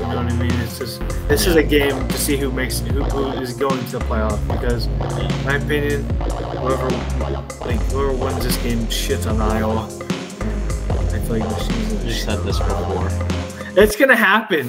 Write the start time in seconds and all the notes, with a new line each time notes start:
Already playing: F2 C3 G#3 F4 C5
0.21 F2
0.30 open hi-hat
0.41 cross-stick
0.50 snare
0.70 closed hi-hat
0.81 cross-stick, closed hi-hat
1.01 F1
1.10 kick, cross-stick, open hi-hat
1.30 A#1 C#3 A#3, kick
1.41 A#1, cross-stick
1.50 closed hi-hat
1.61 G#1
1.81 A#1
1.90 open hi-hat
2.01 A#1, cross-stick
2.10 snare
2.30 closed hi-hat
2.41 A#1, closed hi-hat
2.70 A#1, open hi-hat
2.90 kick
3.01 A#1, cross-stick
3.10 closed hi-hat
3.50 open hi-hat
3.61 cross-stick
3.70 snare
3.90 closed hi-hat
4.01 C#2, cross-stick, closed hi-hat
4.30 kick, cross-stick, open hi-hat
4.50 A#1 C#5, kick
4.61 A#1, cross-stick
4.70 closed hi-hat
4.81 G#1
5.01 A#1
5.10 open hi-hat
5.21 A#1, cross-stick
5.30 snare
5.50 closed hi-hat
5.61 A#1, closed hi-hat
5.90 A#1, open hi-hat
6.10 kick
6.21 A#1, cross-stick
6.30 closed hi-hat
6.61 C#2
6.70 open hi-hat
6.81 cross-stick
6.90 snare
7.01 C2
7.10 closed hi-hat
7.21 C#2, cross-stick, closed hi-hat
7.50 cross-stick, open hi-hat
7.61 G#1
7.70 F1 C3 G#3 F4 C5, kick, crash
7.81 F2, cross-stick
7.90 closed hi-hat
8.01 D#1
8.10 crash
8.21 F2
8.30 open hi-hat
8.41 F1, cross-stick
8.50 snare, crash
8.70 closed hi-hat
8.81 F1, closed hi-hat
8.90 crash
9.10 F2, open hi-hat
9.30 kick, crash
9.41 F2, cross-stick
9.50 closed hi-hat
9.70 crash
9.90 open hi-hat
10.01 cross-stick
10.10 snare, crash
10.30 closed hi-hat
10.41 G#1, cross-stick, closed hi-hat
10.50 crash
10.70 kick, cross-stick, open hi-hat
10.90 F1 D#4, kick, crash
11.01 F2, cross-stick
11.10 closed hi-hat
11.21 D#1
11.30 crash
11.41 F2
11.50 open hi-hat
11.61 F1, cross-stick
11.70 snare, crash
11.90 closed hi-hat
12.01 F1, closed hi-hat
12.10 crash
12.30 F2, open hi-hat
12.50 kick, crash
12.61 F2, cross-stick
12.70 closed hi-hat
12.90 crash
13.01 F2
13.10 open hi-hat
13.21 cross-stick
13.30 snare, crash
13.50 closed hi-hat
13.61 cross-stick, closed hi-hat
13.70 crash
13.81 F1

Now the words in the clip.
You know what I mean? It's just this is a game to see who makes who, who is going to the playoffs because Yeah, my opinion, whoever like whoever wins this game shits on Iowa, and I feel like Machine's gonna. You shit said this Iowa. before. It's gonna happen.